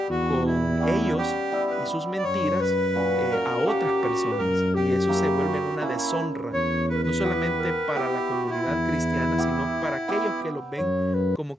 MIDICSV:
0, 0, Header, 1, 5, 480
1, 0, Start_track
1, 0, Tempo, 712589
1, 63, Time_signature, 3, 2, 24, 8
1, 7650, End_track
2, 0, Start_track
2, 0, Title_t, "Clarinet"
2, 0, Program_c, 0, 71
2, 66, Note_on_c, 0, 66, 70
2, 306, Note_on_c, 0, 64, 69
2, 316, Note_off_c, 0, 66, 0
2, 729, Note_on_c, 0, 70, 55
2, 739, Note_off_c, 0, 64, 0
2, 796, Note_on_c, 0, 67, 75
2, 807, Note_off_c, 0, 70, 0
2, 1273, Note_off_c, 0, 67, 0
2, 1458, Note_on_c, 0, 74, 66
2, 1507, Note_on_c, 0, 73, 89
2, 1517, Note_off_c, 0, 74, 0
2, 1752, Note_on_c, 0, 71, 93
2, 1762, Note_off_c, 0, 73, 0
2, 2233, Note_off_c, 0, 71, 0
2, 2238, Note_on_c, 0, 70, 91
2, 2476, Note_on_c, 0, 67, 91
2, 2486, Note_off_c, 0, 70, 0
2, 2712, Note_on_c, 0, 66, 99
2, 2722, Note_off_c, 0, 67, 0
2, 2908, Note_on_c, 0, 71, 67
2, 2918, Note_off_c, 0, 66, 0
2, 2955, Note_on_c, 0, 70, 104
2, 2966, Note_off_c, 0, 71, 0
2, 3194, Note_on_c, 0, 67, 88
2, 3204, Note_off_c, 0, 70, 0
2, 3676, Note_off_c, 0, 67, 0
2, 3683, Note_on_c, 0, 66, 84
2, 3922, Note_on_c, 0, 64, 75
2, 3932, Note_off_c, 0, 66, 0
2, 3974, Note_on_c, 0, 66, 68
2, 3984, Note_off_c, 0, 64, 0
2, 4015, Note_on_c, 0, 64, 80
2, 4025, Note_off_c, 0, 66, 0
2, 4215, Note_off_c, 0, 64, 0
2, 4402, Note_on_c, 0, 73, 85
2, 4623, Note_off_c, 0, 73, 0
2, 4655, Note_on_c, 0, 71, 72
2, 4686, Note_on_c, 0, 70, 75
2, 4696, Note_off_c, 0, 71, 0
2, 4733, Note_on_c, 0, 71, 94
2, 4743, Note_off_c, 0, 70, 0
2, 5117, Note_on_c, 0, 70, 87
2, 5127, Note_off_c, 0, 71, 0
2, 5367, Note_on_c, 0, 67, 75
2, 5377, Note_off_c, 0, 70, 0
2, 5603, Note_on_c, 0, 66, 82
2, 5613, Note_off_c, 0, 67, 0
2, 5715, Note_on_c, 0, 64, 87
2, 5725, Note_off_c, 0, 66, 0
2, 7030, Note_off_c, 0, 64, 0
2, 7260, Note_on_c, 0, 73, 87
2, 7503, Note_on_c, 0, 71, 84
2, 7513, Note_off_c, 0, 73, 0
2, 7650, Note_off_c, 0, 71, 0
2, 7650, End_track
3, 0, Start_track
3, 0, Title_t, "Accordion"
3, 0, Program_c, 1, 21
3, 71, Note_on_c, 1, 66, 75
3, 291, Note_off_c, 1, 66, 0
3, 315, Note_on_c, 1, 64, 70
3, 764, Note_off_c, 1, 64, 0
3, 793, Note_on_c, 1, 67, 85
3, 1147, Note_on_c, 1, 71, 57
3, 1162, Note_off_c, 1, 67, 0
3, 1259, Note_off_c, 1, 71, 0
3, 1465, Note_on_c, 1, 74, 66
3, 1508, Note_on_c, 1, 73, 82
3, 1510, Note_off_c, 1, 74, 0
3, 1756, Note_off_c, 1, 73, 0
3, 1756, Note_on_c, 1, 71, 77
3, 2231, Note_on_c, 1, 70, 85
3, 2249, Note_off_c, 1, 71, 0
3, 2456, Note_off_c, 1, 70, 0
3, 2478, Note_on_c, 1, 67, 82
3, 2955, Note_on_c, 1, 70, 83
3, 2971, Note_off_c, 1, 67, 0
3, 3179, Note_off_c, 1, 70, 0
3, 3204, Note_on_c, 1, 67, 76
3, 3871, Note_off_c, 1, 67, 0
3, 3901, Note_on_c, 1, 66, 45
3, 3921, Note_off_c, 1, 66, 0
3, 3926, Note_on_c, 1, 64, 66
3, 4010, Note_off_c, 1, 64, 0
3, 4021, Note_on_c, 1, 64, 59
3, 4204, Note_off_c, 1, 64, 0
3, 4399, Note_on_c, 1, 73, 97
3, 4622, Note_off_c, 1, 73, 0
3, 4645, Note_on_c, 1, 71, 72
3, 4725, Note_off_c, 1, 71, 0
3, 4736, Note_on_c, 1, 71, 75
3, 5357, Note_on_c, 1, 67, 72
3, 5377, Note_off_c, 1, 71, 0
3, 5725, Note_on_c, 1, 64, 75
3, 5727, Note_off_c, 1, 67, 0
3, 7008, Note_off_c, 1, 64, 0
3, 7650, End_track
4, 0, Start_track
4, 0, Title_t, "Hammered dulcimer"
4, 0, Program_c, 2, 15
4, 0, Note_on_c, 2, 55, 62
4, 534, Note_off_c, 2, 55, 0
4, 542, Note_on_c, 2, 55, 59
4, 548, Note_on_c, 2, 59, 54
4, 556, Note_on_c, 2, 61, 61
4, 787, Note_off_c, 2, 59, 0
4, 791, Note_off_c, 2, 61, 0
4, 1016, Note_off_c, 2, 55, 0
4, 1024, Note_on_c, 2, 55, 61
4, 1024, Note_on_c, 2, 59, 56
4, 1032, Note_on_c, 2, 64, 59
4, 1266, Note_off_c, 2, 59, 0
4, 1270, Note_off_c, 2, 64, 0
4, 1542, Note_off_c, 2, 55, 0
4, 1988, Note_on_c, 2, 46, 57
4, 1994, Note_on_c, 2, 61, 53
4, 1998, Note_on_c, 2, 66, 65
4, 2233, Note_off_c, 2, 61, 0
4, 2235, Note_off_c, 2, 66, 0
4, 2464, Note_on_c, 2, 58, 61
4, 2468, Note_on_c, 2, 61, 55
4, 2474, Note_on_c, 2, 78, 68
4, 2709, Note_off_c, 2, 58, 0
4, 2711, Note_off_c, 2, 61, 0
4, 2714, Note_off_c, 2, 78, 0
4, 3428, Note_on_c, 2, 58, 65
4, 3435, Note_on_c, 2, 61, 52
4, 3437, Note_on_c, 2, 64, 61
4, 3672, Note_off_c, 2, 58, 0
4, 3676, Note_off_c, 2, 61, 0
4, 3677, Note_off_c, 2, 64, 0
4, 3912, Note_on_c, 2, 58, 53
4, 3919, Note_on_c, 2, 61, 61
4, 3924, Note_on_c, 2, 64, 66
4, 4155, Note_off_c, 2, 58, 0
4, 4158, Note_off_c, 2, 61, 0
4, 4161, Note_off_c, 2, 64, 0
4, 4431, Note_off_c, 2, 46, 0
4, 4878, Note_on_c, 2, 59, 64
4, 4881, Note_on_c, 2, 64, 50
4, 4889, Note_on_c, 2, 67, 63
4, 5118, Note_off_c, 2, 59, 0
4, 5119, Note_off_c, 2, 64, 0
4, 5123, Note_off_c, 2, 67, 0
4, 5358, Note_on_c, 2, 59, 60
4, 5365, Note_on_c, 2, 64, 65
4, 5369, Note_on_c, 2, 67, 68
4, 5597, Note_off_c, 2, 59, 0
4, 5601, Note_off_c, 2, 64, 0
4, 5602, Note_off_c, 2, 67, 0
4, 6320, Note_on_c, 2, 59, 70
4, 6325, Note_on_c, 2, 64, 68
4, 6330, Note_on_c, 2, 67, 77
4, 6556, Note_off_c, 2, 59, 0
4, 6559, Note_off_c, 2, 64, 0
4, 6561, Note_off_c, 2, 67, 0
4, 6791, Note_on_c, 2, 59, 68
4, 6794, Note_on_c, 2, 64, 72
4, 6801, Note_on_c, 2, 67, 81
4, 7030, Note_off_c, 2, 59, 0
4, 7032, Note_off_c, 2, 64, 0
4, 7035, Note_off_c, 2, 67, 0
4, 7650, End_track
5, 0, Start_track
5, 0, Title_t, "Tuba"
5, 0, Program_c, 3, 58
5, 65, Note_on_c, 3, 40, 110
5, 932, Note_off_c, 3, 40, 0
5, 1517, Note_on_c, 3, 42, 81
5, 2382, Note_off_c, 3, 42, 0
5, 2955, Note_on_c, 3, 42, 106
5, 3821, Note_off_c, 3, 42, 0
5, 4394, Note_on_c, 3, 40, 99
5, 5258, Note_off_c, 3, 40, 0
5, 5835, Note_on_c, 3, 40, 100
5, 6695, Note_off_c, 3, 40, 0
5, 7273, Note_on_c, 3, 42, 100
5, 7650, Note_off_c, 3, 42, 0
5, 7650, End_track
0, 0, End_of_file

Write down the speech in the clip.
con ellos y sus mentiras eh, a otras personas. Y eso se vuelve una deshonra, no solamente para la comunidad cristiana, sino para aquellos que los ven como